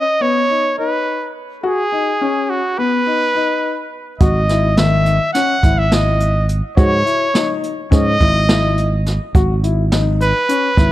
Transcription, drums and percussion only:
4.20 kick, closed hi-hat
4.49 snare, closed hi-hat
4.77 snare, closed hi-hat
5.06 closed hi-hat
5.35 snare, closed hi-hat
5.63 kick, closed hi-hat
5.92 snare, closed hi-hat
6.20 closed hi-hat
6.49 closed hi-hat
6.77 kick, closed hi-hat
7.07 closed hi-hat
7.35 snare, closed hi-hat
7.63 closed hi-hat
7.92 kick, snare, closed hi-hat
8.20 kick, closed hi-hat
8.49 snare, closed hi-hat
8.77 closed hi-hat
9.06 snare, closed hi-hat
9.34 kick, closed hi-hat
9.64 closed hi-hat
9.92 snare, closed hi-hat
10.21 closed hi-hat
10.49 closed hi-hat
10.77 kick, snare, closed hi-hat

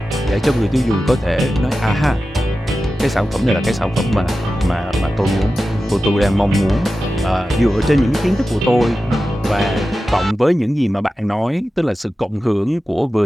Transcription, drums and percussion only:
0.12 closed hi-hat
0.28 kick, snare
0.43 snare, closed hi-hat, tambourine
0.76 closed hi-hat
1.08 kick, closed hi-hat
1.39 closed hi-hat
1.56 kick
1.71 snare, closed hi-hat, tambourine
2.04 kick, closed hi-hat
2.35 kick, closed hi-hat
2.67 kick, closed hi-hat
2.84 kick
3.00 snare, closed hi-hat, tambourine
3.32 closed hi-hat
3.64 closed hi-hat
3.96 closed hi-hat
4.13 kick
4.28 snare, closed hi-hat, tambourine
4.61 kick, closed hi-hat
4.93 kick, closed hi-hat
5.27 snare, closed hi-hat
5.42 kick
5.56 snare, closed hi-hat, tambourine
5.89 closed hi-hat
6.22 kick, closed hi-hat
6.54 closed hi-hat
6.70 kick, snare
6.85 snare, closed hi-hat, tambourine
7.18 kick, closed hi-hat
7.50 kick, closed hi-hat
7.82 kick, closed hi-hat
7.98 kick
8.14 snare, closed hi-hat, tambourine
8.47 closed hi-hat
8.80 snare
9.12 snare
9.44 snare, tambourine
9.60 snare
9.76 snare
9.92 snare
10.08 kick, crash

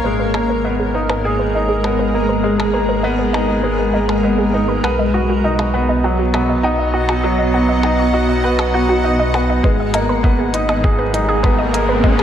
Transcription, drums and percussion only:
0.34 percussion blips
1.09 percussion blips
1.84 percussion blips
2.60 percussion blips
3.34 percussion blips
4.09 percussion blips
4.84 percussion blips
5.59 percussion blips
6.34 percussion blips
7.09 percussion blips
7.83 percussion blips
8.59 percussion blips
9.34 percussion blips
9.64 kick
9.94 closed hi-hat, percussion blips
10.24 kick
10.54 closed hi-hat
10.69 percussion blips
10.84 kick
11.14 closed hi-hat
11.44 kick, percussion blips
11.74 closed hi-hat
12.04 kick
12.19 percussion blips

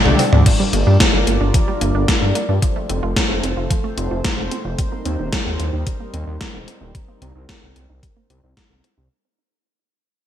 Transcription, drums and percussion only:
0.06 mid tom
0.19 open hi-hat
0.33 mid tom
0.46 kick, closed hi-hat, crash
0.73 closed hi-hat
1.00 kick, snare, closed hi-hat
1.27 closed hi-hat
1.54 kick, closed hi-hat
1.81 closed hi-hat
2.08 kick, snare, closed hi-hat
2.35 closed hi-hat
2.62 kick, closed hi-hat
2.90 closed hi-hat
3.16 kick, snare, closed hi-hat
3.44 closed hi-hat
3.70 kick, closed hi-hat
3.98 closed hi-hat
4.25 kick, snare, closed hi-hat
4.51 closed hi-hat
4.79 kick, closed hi-hat
5.05 closed hi-hat
5.33 kick, snare, closed hi-hat
5.60 closed hi-hat
5.87 kick, closed hi-hat
6.14 closed hi-hat
6.41 kick, snare, closed hi-hat
6.68 closed hi-hat
6.95 kick, closed hi-hat
7.22 closed hi-hat
7.49 kick, snare, closed hi-hat
7.76 closed hi-hat
8.03 kick, closed hi-hat
8.30 closed hi-hat
8.57 kick, snare, closed hi-hat
8.84 closed hi-hat

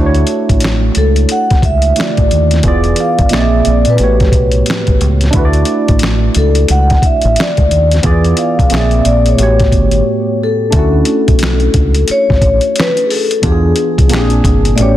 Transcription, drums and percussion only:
0.14 closed hi-hat
0.27 closed hi-hat
0.49 kick, closed hi-hat
0.60 closed hi-hat
0.64 finger snap, snare
0.95 closed hi-hat
1.16 closed hi-hat
1.29 closed hi-hat
1.50 kick, snare, closed hi-hat
1.62 kick, closed hi-hat
1.82 closed hi-hat
1.96 snare, closed hi-hat
2.01 finger snap
2.17 kick, closed hi-hat
2.31 closed hi-hat
2.51 snare, closed hi-hat
2.63 kick, closed hi-hat
2.84 closed hi-hat
2.96 closed hi-hat
3.19 kick, closed hi-hat
3.29 closed hi-hat
3.33 finger snap, snare
3.65 closed hi-hat
3.85 closed hi-hat
3.98 closed hi-hat
4.20 kick, snare, closed hi-hat
4.32 kick, closed hi-hat
4.52 closed hi-hat
4.66 snare, closed hi-hat
4.71 finger snap
4.87 kick, closed hi-hat
5.01 closed hi-hat
5.21 snare, closed hi-hat
5.33 kick, closed hi-hat
5.53 closed hi-hat
5.65 closed hi-hat
5.88 kick, closed hi-hat
5.99 closed hi-hat
6.03 finger snap, snare
6.35 closed hi-hat
6.55 closed hi-hat
6.68 closed hi-hat
6.90 kick, snare, closed hi-hat
7.02 kick, closed hi-hat
7.22 closed hi-hat
7.36 snare, closed hi-hat
7.41 finger snap
7.57 kick, closed hi-hat
7.71 closed hi-hat
7.91 snare, closed hi-hat
8.03 kick, closed hi-hat
8.24 closed hi-hat
8.37 closed hi-hat
8.59 kick, closed hi-hat
8.70 closed hi-hat
8.74 finger snap, snare
8.91 closed hi-hat
9.05 closed hi-hat
9.26 closed hi-hat
9.38 closed hi-hat
9.60 kick, snare, closed hi-hat
9.72 kick, closed hi-hat
9.91 closed hi-hat
10.72 kick, closed hi-hat
11.05 closed hi-hat
11.28 kick, closed hi-hat
11.39 closed hi-hat
11.43 finger snap, snare
11.60 closed hi-hat
11.74 kick, closed hi-hat
11.95 closed hi-hat
12.08 closed hi-hat
12.30 kick, snare
12.41 kick, closed hi-hat
12.61 closed hi-hat
12.76 snare, closed hi-hat
12.80 finger snap
12.97 closed hi-hat
13.10 open hi-hat
13.31 closed hi-hat
13.43 kick, closed hi-hat
13.76 closed hi-hat
13.98 kick, closed hi-hat
14.09 closed hi-hat
14.13 finger snap, snare
14.30 closed hi-hat
14.44 kick, closed hi-hat
14.65 closed hi-hat
14.78 closed hi-hat

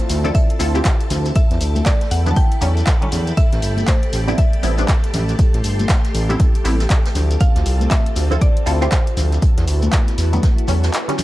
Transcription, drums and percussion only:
0.09 snare, closed hi-hat, open hi-hat, shekere
0.25 closed hi-hat, low conga, shekere
0.34 kick, closed hi-hat, shekere
0.50 closed hi-hat
0.59 closed hi-hat, open hi-hat, shekere
0.75 closed hi-hat, shekere
0.85 kick, snare, clap, closed hi-hat, shekere
1.00 closed hi-hat
1.10 snare, closed hi-hat, open hi-hat, low conga, shekere
1.25 closed hi-hat, shekere
1.35 kick, closed hi-hat, shekere
1.51 snare, closed hi-hat
1.61 closed hi-hat, open hi-hat, shekere
1.76 closed hi-hat, high conga, shekere
1.86 kick, snare, clap, closed hi-hat, shekere
2.01 snare, closed hi-hat
2.11 closed hi-hat, open hi-hat, shekere
2.26 closed hi-hat, low conga, shekere
2.36 kick, closed hi-hat, shekere
2.52 closed hi-hat
2.61 closed hi-hat, open hi-hat, shekere
2.77 closed hi-hat, shekere
2.87 kick, snare, clap, closed hi-hat, shekere
3.02 closed hi-hat
3.12 snare, closed hi-hat, open hi-hat, low conga, shekere
3.27 closed hi-hat, shekere
3.37 kick, closed hi-hat, shekere
3.53 snare, closed hi-hat
3.62 closed hi-hat, open hi-hat, shekere
3.77 closed hi-hat, high conga, shekere
3.87 kick, snare, clap, closed hi-hat, shekere
4.03 closed hi-hat
4.13 snare, closed hi-hat, open hi-hat, shekere
4.28 closed hi-hat, low conga, shekere
4.38 kick, closed hi-hat, shekere
4.53 closed hi-hat
4.63 closed hi-hat, open hi-hat, shekere
4.78 closed hi-hat, shekere
4.88 kick, snare, clap, closed hi-hat, shekere
5.04 closed hi-hat
5.13 snare, closed hi-hat, open hi-hat, low conga, shekere
5.29 closed hi-hat, shekere
5.39 kick, closed hi-hat, shekere
5.54 snare, closed hi-hat
5.64 closed hi-hat, open hi-hat, shekere
5.79 closed hi-hat, high conga, shekere
5.89 kick, snare, clap, closed hi-hat, shekere
6.05 snare, closed hi-hat
6.15 closed hi-hat, open hi-hat, shekere
6.29 closed hi-hat, low conga, shekere
6.39 kick, closed hi-hat, shekere
6.55 closed hi-hat
6.64 snare, closed hi-hat, open hi-hat, shekere
6.80 snare, closed hi-hat, shekere
6.90 kick, snare, clap, closed hi-hat, shekere
7.05 snare, closed hi-hat
7.15 snare, closed hi-hat, open hi-hat, low conga, shekere
7.31 closed hi-hat, shekere
7.40 kick, closed hi-hat, shekere
7.55 snare, closed hi-hat
7.66 closed hi-hat, open hi-hat, shekere
7.81 closed hi-hat, high conga, shekere
7.91 kick, snare, clap, closed hi-hat, shekere
8.06 closed hi-hat
8.16 snare, closed hi-hat, open hi-hat, shekere
8.31 closed hi-hat, low conga, shekere
8.41 kick, closed hi-hat, shekere
8.57 closed hi-hat
8.66 closed hi-hat, open hi-hat, shekere
8.82 closed hi-hat, shekere
8.91 kick, snare, clap, closed hi-hat, shekere
9.07 closed hi-hat
9.17 snare, closed hi-hat, open hi-hat, low conga, shekere
9.32 closed hi-hat, shekere
9.42 kick, closed hi-hat, shekere
9.58 snare, closed hi-hat
9.67 closed hi-hat, open hi-hat, shekere
9.82 closed hi-hat, high conga, shekere
9.92 kick, snare, clap, closed hi-hat, shekere
10.08 snare, closed hi-hat
10.18 snare, closed hi-hat, open hi-hat, shekere
10.33 closed hi-hat, high conga, low conga, shekere
10.43 kick, snare, closed hi-hat, shekere
10.58 closed hi-hat
10.68 snare, closed hi-hat, open hi-hat, shekere
10.84 snare, closed hi-hat, shekere
10.93 clap, closed hi-hat, shekere
11.08 snare, closed hi-hat
11.18 snare, closed hi-hat, open hi-hat, low conga, shekere

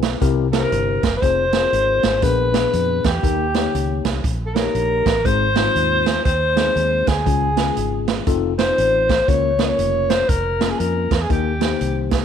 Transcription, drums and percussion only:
0.02 snare, closed hi-hat
0.22 kick, closed hi-hat
0.53 snare, closed hi-hat
0.72 closed hi-hat
1.03 kick, snare, closed hi-hat
1.22 kick, closed hi-hat
1.52 snare, closed hi-hat
1.73 closed hi-hat
2.03 snare, closed hi-hat
2.22 kick, closed hi-hat
2.54 snare, closed hi-hat
2.73 closed hi-hat
3.04 kick, snare, closed hi-hat
3.23 kick, closed hi-hat
3.54 snare, closed hi-hat
3.75 closed hi-hat
4.05 kick, snare, closed hi-hat
4.24 kick, closed hi-hat
4.56 snare, closed hi-hat
4.75 closed hi-hat
5.06 kick, snare, closed hi-hat
5.25 kick, closed hi-hat
5.55 snare, closed hi-hat
5.76 closed hi-hat
6.06 snare, closed hi-hat
6.25 kick, closed hi-hat
6.57 snare, closed hi-hat
6.76 closed hi-hat
7.07 kick, snare, closed hi-hat
7.26 kick, closed hi-hat
7.57 snare, closed hi-hat
7.77 closed hi-hat
8.08 snare, closed hi-hat
8.27 kick, closed hi-hat
8.58 snare, closed hi-hat
8.78 closed hi-hat
9.09 kick, snare, closed hi-hat
9.28 kick, closed hi-hat
9.59 snare, closed hi-hat
9.79 closed hi-hat
10.10 snare, closed hi-hat
10.29 kick, closed hi-hat
10.61 snare, closed hi-hat
10.80 closed hi-hat
11.11 kick, snare, closed hi-hat
11.30 kick, closed hi-hat
11.61 snare, closed hi-hat
11.81 closed hi-hat
12.11 kick, snare, closed hi-hat

